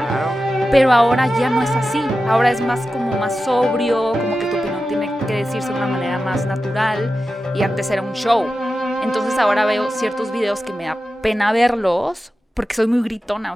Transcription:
0.00 0.11 A4 loud
0.00 0.11 A5 loud
0.10 0.30 C3 medium
0.10 0.31 G3 loud
0.10 0.89 G4 loud
0.10 0.88 G5 medium
0.10 frame drum medium
0.35 0.46 C3 medium
0.35 0.46 G3 medium
0.47 0.58 C3 medium
0.47 0.59 G3 medium
0.60 0.81 C3 medium
0.60 0.82 G3 loud
0.60 frame drum medium
0.85 0.95 C3 medium
0.85 0.96 G3 medium
0.85 2.13 A4 loud
0.85 2.14 A5 loud
0.85 frame drum soft
0.97 1.08 C3 medium
0.97 1.09 G3 medium
1.10 1.31 C3 medium
1.10 1.32 G3 medium
1.10 frame drum medium
1.36 1.47 C3 medium
1.36 1.47 G3 medium
1.36 frame drum soft
1.48 1.58 C3 medium
1.48 1.59 G3 medium
1.60 1.81 C3 loud
1.60 1.82 G3 loud
1.60 frame drum medium
1.84 1.96 C3 medium
1.84 1.97 G3 medium
1.84 frame drum soft
1.99 2.09 C3 medium
1.99 2.10 G3 medium
2.09 2.32 C3 medium
2.09 2.32 G3 medium
2.09 2.87 G4 loud
2.09 2.66 G5 medium
2.09 frame drum medium
2.35 2.46 C3 medium
2.35 2.47 G3 medium
2.35 frame drum soft
2.49 2.59 C3 medium
2.49 2.60 G3 medium
2.61 2.81 C3 medium
2.61 2.82 G3 loud
2.61 frame drum medium
2.65 2.92 A5 medium
2.86 2.97 C3 medium
2.86 2.97 G3 medium
2.86 3.85 G4 medium
2.86 3.90 G5 medium
2.86 frame drum soft
2.99 3.09 C3 medium
2.99 3.10 G3 medium
3.12 3.32 G3 medium
3.12 3.33 D4 medium
3.12 frame drum medium
3.37 3.47 G3 medium
3.37 3.48 D4 medium
3.37 frame drum soft
3.49 3.60 G3 medium
3.49 3.61 D4 loud
3.61 3.83 G3 loud
3.61 3.83 D4 loud
3.61 frame drum medium
3.88 3.98 G3 medium
3.88 3.99 D4 medium
3.88 frame drum medium
4.00 4.11 G3 medium
4.00 4.11 D4 medium
4.13 4.34 G3 medium
4.13 4.35 D4 medium
4.13 4.70 F4 loud
4.13 4.39 F5 loud
4.13 frame drum medium
4.39 4.50 G3 medium
4.39 4.51 D4 medium
4.39 4.69 F5 medium
4.39 frame drum soft
4.53 4.63 G3 medium
4.53 4.64 D4 medium
4.65 4.87 G3 medium
4.65 4.88 D4 loud
4.65 5.22 D4 medium
4.65 5.21 D5 medium
4.65 frame drum medium
4.92 5.03 G3 medium
4.92 5.04 D4 medium
4.92 frame drum soft
5.06 5.17 G3 medium
5.06 5.18 D4 medium
5.19 5.42 C3 medium
5.19 5.42 G3 medium
5.19 6.95 C4 loud
5.19 6.95 C5 medium
5.19 frame drum medium
5.47 5.59 C3 medium
5.47 5.59 G3 medium
5.47 frame drum soft
5.61 5.73 C3 medium
5.61 5.73 G3 medium
5.74 5.98 C3 medium
5.74 5.99 G3 loud
5.74 frame drum medium
6.04 6.16 C3 medium
6.04 6.17 G3 loud
6.18 6.31 C3 medium
6.18 6.31 G3 medium
6.33 6.58 C3 loud
6.33 6.58 G3 loud
6.33 frame drum medium
6.63 6.76 C3 medium
6.63 6.77 G3 loud
6.63 frame drum soft
6.78 6.92 C3 medium
6.78 6.92 G3 loud
6.93 7.20 C3 loud
6.93 7.21 G3 loud
6.93 frame drum medium
7.27 7.40 C3 medium
7.27 7.41 G3 medium
7.27 frame drum soft
7.43 7.57 C3 medium
7.43 7.58 G3 medium
7.58 11.96 C3 medium
7.58 11.98 C4 loud
7.58 11.99 C5 loud
7.58 frame drum medium
7.63 12.01 G3 medium

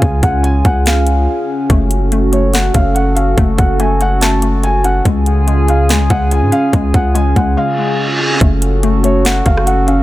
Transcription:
0.00 0.22 C#2 loud
0.00 1.66 C#3 medium
0.00 5.01 C#4 medium
0.00 1.66 F4 medium
0.00 1.66 G#4 medium
0.00 1.66 G#5 medium
0.00 kick loud
0.00 closed hi-hat medium
0.23 0.63 C#2 loud
0.23 0.43 F#5 medium
0.23 kick loud
0.23 closed hi-hat medium
0.44 0.64 G#5 medium
0.44 closed hi-hat medium
0.65 1.28 C#2 loud
0.65 0.85 F#5 medium
0.65 kick medium
0.65 closed hi-hat medium
0.86 1.66 F5 medium
0.86 snare loud
0.86 closed hi-hat medium
1.07 closed hi-hat medium
1.70 2.71 F#1 loud
1.70 2.11 A3 medium
1.70 5.02 F#4 medium
1.70 5.02 A4 medium
1.70 kick loud
1.70 closed hi-hat medium
1.91 closed hi-hat medium
2.12 2.31 A3 medium
2.12 closed hi-hat medium
2.32 2.52 A3 medium
2.32 2.53 C#5 medium
2.32 closed hi-hat medium
2.54 2.73 A3 medium
2.54 2.74 F#5 medium
2.54 snare loud
2.54 closed hi-hat medium
2.74 3.35 F#1 loud
2.74 3.36 A3 medium
2.74 2.94 F5 medium
2.74 kick medium
2.74 closed hi-hat medium
2.95 3.15 F#5 medium
2.95 closed hi-hat medium
3.15 4.43 C#4 medium
3.15 3.36 F5 medium
3.15 closed hi-hat medium
3.38 3.58 F#1 loud
3.38 3.79 A3 loud
3.38 kick loud
3.38 closed hi-hat medium
3.58 5.01 F#1 loud
3.58 3.78 F#5 medium
3.58 kick loud
3.58 closed hi-hat medium
3.80 3.99 A3 medium
3.80 4.00 G#5 medium
3.80 closed hi-hat medium
4.01 4.20 A3 medium
4.01 4.21 F#5 medium
4.01 closed hi-hat medium
4.21 4.41 A3 loud
4.21 4.61 A5 medium
4.21 snare loud
4.21 closed hi-hat medium
4.42 5.05 A3 medium
4.42 closed hi-hat medium
4.63 4.83 G#5 medium
4.63 closed hi-hat medium
4.84 5.05 C#4 medium
4.84 5.04 F#5 medium
4.84 closed hi-hat medium
5.05 5.91 C#2 loud
5.05 8.38 C#3 medium
5.05 5.46 G#3 medium
5.05 8.38 C#4 medium
5.05 8.38 F4 medium
5.05 8.38 G#4 medium
5.05 8.38 G#5 medium
5.05 kick loud
5.05 closed hi-hat medium
5.26 closed hi-hat medium
5.47 5.67 G#3 medium
5.47 closed hi-hat medium
5.68 5.88 G#3 medium
5.68 5.89 F5 medium
5.68 closed hi-hat medium
5.89 6.01 D2 loud
5.89 6.09 G#3 medium
5.89 6.10 G#5 medium
5.89 snare loud
5.89 closed hi-hat medium
6.00 6.10 C#2 loud
6.10 6.43 C#2 loud
6.10 6.72 G#3 medium
6.10 6.30 F#5 medium
6.10 kick medium
6.10 closed hi-hat medium
6.31 6.51 G#5 medium
6.31 closed hi-hat medium
6.42 6.52 G#2 medium
6.52 7.78 C#4 medium
6.52 6.72 F5 medium
6.52 closed hi-hat medium
6.73 6.93 C#2 loud
6.73 7.14 G#3 medium
6.73 kick loud
6.73 closed hi-hat medium
6.94 7.35 C#2 loud
6.94 7.14 F#5 medium
6.94 kick loud
6.94 closed hi-hat medium
7.15 7.35 G#3 medium
7.15 7.35 G#5 medium
7.15 closed hi-hat medium
7.36 7.56 C#2 loud
7.36 7.56 G#3 medium
7.36 7.56 F#5 medium
7.36 kick medium
7.36 closed hi-hat medium
7.57 7.77 G#3 medium
7.57 8.37 F5 medium
7.57 reverse cymbal medium
7.78 8.41 G#3 medium
8.20 8.41 C#4 medium
8.41 9.42 F#1 loud
8.41 8.82 A3 medium
8.41 10.03 C#4 medium
8.41 10.03 F#4 medium
8.41 10.03 A4 medium
8.41 kick loud
8.41 closed hi-hat medium
8.62 closed hi-hat medium
8.83 9.02 A3 medium
8.83 closed hi-hat medium
9.04 9.24 A3 medium
9.04 9.24 C#5 medium
9.04 closed hi-hat medium
9.25 9.44 A3 medium
9.25 9.45 F#5 medium
9.25 snare loud
9.25 closed hi-hat medium
9.45 10.03 F#1 loud
9.45 10.03 A3 medium
9.45 9.66 F5 medium
9.45 kick loud
9.45 closed hi-hat medium
9.57 cross-stick loud
9.66 9.87 F#5 medium
9.66 closed hi-hat medium
9.87 10.03 C#4 medium
9.87 10.03 F5 medium
9.87 closed hi-hat medium

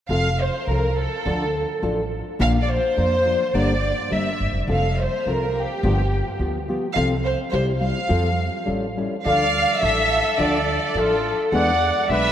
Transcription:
0.09 0.47 F1 medium
0.09 0.27 F3 medium
0.09 0.27 C4 medium
0.09 0.28 F4 medium
0.09 0.28 A4 medium
0.09 0.38 F5 medium
0.40 0.68 C5 medium
0.67 1.05 C2 medium
0.67 0.86 F3 soft
0.67 0.86 C4 soft
0.67 0.87 F4 medium
0.67 0.87 A4 medium
0.67 0.98 A#4 medium
0.98 1.79 A4 medium
1.25 1.63 D2 medium
1.25 1.43 D3 medium
1.25 1.43 F3 medium
1.25 1.43 D4 medium
1.25 1.43 F4 medium
1.25 1.44 A4 medium
1.82 2.20 A1 medium
1.82 2.00 F3 medium
1.82 2.00 D4 medium
1.82 2.00 F4 medium
1.82 2.00 A4 medium
2.39 2.77 A#1 loud
2.39 2.57 A#2 medium
2.39 2.57 D3 medium
2.39 2.57 F3 medium
2.39 2.57 A#3 medium
2.39 2.57 D4 medium
2.39 2.57 A#4 medium
2.39 2.51 F5 loud
2.62 2.69 D5 medium
2.71 3.55 C5 loud
2.97 3.34 F2 medium
2.97 3.14 F3 soft
2.97 3.14 A#3 medium
2.97 3.14 D4 medium
2.97 3.15 A#4 medium
3.25 3.42 F3 medium
3.25 3.42 A#3 medium
3.25 3.43 D4 soft
3.25 3.43 A#4 soft
3.54 3.91 G1 medium
3.54 3.72 G2 medium
3.54 3.72 D3 medium
3.54 3.72 G3 medium
3.54 3.72 A#3 medium
3.54 3.72 D4 medium
3.54 3.72 A#4 medium
3.54 4.13 D5 medium
4.10 4.30 G1 medium
4.10 4.28 G3 soft
4.10 4.29 A#3 soft
4.10 4.29 D4 medium
4.10 4.29 A#4 medium
4.10 4.56 E5 medium
4.40 4.52 G1 medium
4.53 4.66 F1 medium
4.68 5.06 F1 medium
4.68 4.86 F3 medium
4.68 4.87 C4 medium
4.68 4.86 F4 medium
4.68 4.87 A4 medium
4.72 4.98 F5 medium
5.01 5.28 C5 medium
5.26 5.63 C2 medium
5.26 5.44 F3 soft
5.26 5.45 C4 medium
5.26 5.45 F4 medium
5.26 5.46 A4 medium
5.26 5.57 A#4 medium
5.58 6.41 G4 medium
5.83 6.20 G1 loud
5.83 6.01 G2 medium
5.83 6.01 D3 medium
5.83 6.01 F3 medium
5.83 6.01 B3 medium
5.83 6.01 F4 medium
5.83 6.01 G4 medium
6.39 6.76 D2 medium
6.39 6.57 F3 medium
6.39 6.58 B3 medium
6.39 6.58 F4 medium
6.39 6.58 G4 medium
6.68 6.85 F3 medium
6.68 6.86 B3 medium
6.68 6.86 F4 medium
6.68 6.86 G4 medium
6.95 7.33 C2 medium
6.95 7.13 C3 medium
6.95 7.13 F3 medium
6.95 7.14 C4 medium
6.95 7.13 F4 medium
6.95 7.14 A4 medium
6.95 7.08 F5 medium
7.25 7.37 C5 medium
7.52 7.90 C2 medium
7.52 7.70 G3 medium
7.52 7.71 C4 medium
7.52 7.71 E4 medium
7.52 7.71 G4 medium
7.52 7.65 C5 medium
7.80 7.98 G3 soft
7.80 7.98 C4 soft
7.80 7.99 E4 soft
7.80 7.99 G4 soft
7.80 8.63 F5 medium
8.09 8.47 F2 medium
8.09 8.27 F3 medium
8.09 8.27 C4 medium
8.09 8.27 F4 medium
8.09 8.28 A4 medium
8.65 9.05 A1 medium
8.65 8.85 G3 medium
8.65 8.85 C#4 medium
8.65 8.85 E4 medium
8.65 8.85 A4 medium
8.97 9.14 G3 soft
8.97 9.14 C#4 soft
8.97 9.15 E4 medium
8.97 9.15 A4 soft
9.25 9.63 D2 medium
9.25 9.43 D3 medium
9.25 9.43 F3 medium
9.25 9.43 D4 medium
9.25 9.44 F4 medium
9.25 9.44 A4 medium
9.25 9.86 D5 medium
9.25 9.79 F5 loud
9.81 10.20 A1 medium
9.81 10.00 F3 medium
9.81 10.00 D4 medium
9.81 10.00 F4 soft
9.81 10.00 A4 medium
9.81 10.41 A4 medium
9.81 10.40 E5 loud
10.38 10.76 D2 medium
10.38 10.56 D3 medium
10.38 10.57 F3 medium
10.38 10.57 D4 medium
10.38 10.57 F4 medium
10.38 10.57 A4 medium
10.38 11.01 A4 medium
10.38 10.97 D5 medium
10.95 11.32 A1 medium
10.95 11.14 F3 medium
10.95 11.13 D4 medium
10.95 11.14 F4 medium
10.95 11.14 A4 medium
10.95 11.39 A4 medium
10.99 11.40 F4 medium
11.52 11.89 E2 medium
11.52 11.70 E3 medium
11.52 11.70 G#3 medium
11.52 11.70 B3 medium
11.52 11.70 D4 medium
11.52 11.70 G#4 medium
11.52 12.06 F#5 medium
11.56 12.07 D5 medium
12.09 12.32 B1 medium
12.09 12.26 G#3 medium
12.09 12.27 B3 medium
12.09 12.27 D4 medium
12.09 12.27 G#4 medium
12.09 12.32 B4 loud
12.09 12.32 E5 loud

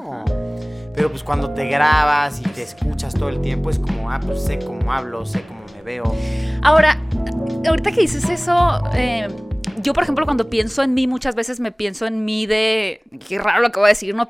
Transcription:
0.24 1.54 A#1 medium
0.24 0.92 A#3 medium
0.24 0.93 G#4 medium
0.24 kick loud
0.24 closed hi-hat medium
0.28 0.94 C5 medium
0.28 0.95 D#5 medium
0.62 closed hi-hat medium
0.97 finger snap medium
0.97 snare loud
0.97 closed hi-hat medium
1.33 1.47 A#3 medium
1.33 1.48 G#4 medium
1.33 kick medium
1.33 closed hi-hat medium
1.37 1.49 C5 medium
1.37 1.51 F5 medium
1.53 2.39 A#3 medium
1.53 2.40 G#4 medium
1.58 2.41 C5 medium
1.58 2.42 F5 medium
1.71 closed hi-hat medium
1.92 kick medium
2.09 closed hi-hat medium
2.31 2.44 A#1 medium
2.44 finger snap medium
2.44 snare loud
2.44 closed hi-hat medium
2.78 3.14 D#1 medium
2.78 kick medium
2.78 closed hi-hat medium
3.14 4.43 F#1 loud
3.14 3.82 F#3 medium
3.14 3.83 E4 medium
3.14 3.84 G#4 medium
3.14 kick loud
3.14 closed hi-hat medium
3.20 3.85 B4 medium
3.50 closed hi-hat medium
3.73 kick medium
3.87 finger snap medium
3.87 snare loud
3.87 closed hi-hat medium
4.22 4.36 F#3 medium
4.22 4.38 E4 medium
4.22 closed hi-hat medium
4.26 4.39 G#4 medium
4.26 4.40 C#5 medium
4.44 5.29 F#3 medium
4.44 5.30 E4 medium
4.44 5.31 G#4 medium
4.44 kick medium
4.51 5.33 B4 medium
4.61 closed hi-hat medium
4.81 kick loud
4.98 closed hi-hat medium
5.20 5.32 G#1 medium
5.33 finger snap medium
5.33 snare loud
5.33 closed hi-hat medium
5.68 closed hi-hat medium
6.03 7.32 B1 loud
6.03 6.71 B2 medium
6.03 6.72 A3 medium
6.03 kick loud
6.03 closed hi-hat medium
6.07 6.73 E4 medium
6.07 6.74 C#5 medium
6.40 closed hi-hat medium
6.76 finger snap medium
6.76 snare loud
6.76 closed hi-hat medium
7.11 7.26 B2 medium
7.11 7.27 A3 medium
7.11 kick medium
7.11 closed hi-hat medium
7.15 7.28 E4 medium
7.15 7.29 E5 medium
7.34 8.19 B2 medium
7.34 8.20 A3 medium
7.38 8.21 E4 medium
7.38 7.88 C#5 medium
7.50 closed hi-hat medium
7.70 kick medium
7.87 closed hi-hat medium
8.09 8.21 B1 medium
8.22 8.58 D#5 medium
8.22 8.57 B5 medium
8.22 finger snap medium
8.22 snare loud
8.22 closed hi-hat medium
8.57 8.93 G#1 medium
8.57 8.80 E5 medium
8.57 8.80 C#6 medium
8.57 kick medium
8.57 closed hi-hat medium
8.82 9.16 C#5 medium
8.82 9.16 A5 medium
8.92 10.21 A#1 medium
8.92 9.60 A#2 medium
8.92 9.61 G#3 medium
8.92 kick loud
8.92 closed hi-hat medium
8.97 9.62 D#4 medium
8.97 9.64 C5 medium
9.29 closed hi-hat medium
9.51 kick medium
9.65 finger snap medium
9.65 snare loud
9.65 closed hi-hat medium
10.00 10.15 A#2 medium
10.00 10.16 G#3 medium
10.00 closed hi-hat medium
10.05 10.17 D#4 medium
10.05 10.18 C5 medium
10.23 11.08 A#2 medium
10.23 11.09 G#3 medium
10.23 11.10 D#4 medium
10.23 kick medium
10.30 11.11 A#4 medium
10.38 closed hi-hat medium
10.59 kick medium
10.76 closed hi-hat medium
10.96 11.10 C2 medium
10.96 kick medium
11.12 finger snap medium
11.12 snare loud
11.12 closed hi-hat medium
11.46 snare soft
11.46 closed hi-hat medium

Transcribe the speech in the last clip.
mucho. Pero pues cuando te grabas y te Pues, escuchas todo el tiempo, es como, ah, pues sé cómo hablo, sé cómo me veo. Ahora, ahorita que dices eso, eh, yo, por ejemplo, cuando pienso en mí, muchas veces me pienso en mí de, qué raro lo que voy a decir, ¿no?